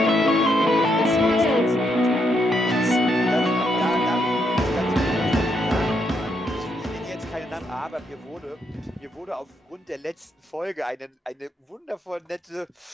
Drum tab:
CC |--------|--------|--------|x-x-x-x-|
SD |--------|--------|--------|o-o-o-o-|
BD |--------|--------|--------|o-o-o-o-|

CC |x-x-x-x-|x-x-x-x-|x-x-x---|
SD |o-o-o-o-|o-o-o-o-|o-o-o-oo|
BD |o-o-o-o-|o-o-o-o-|o-o-o-o-|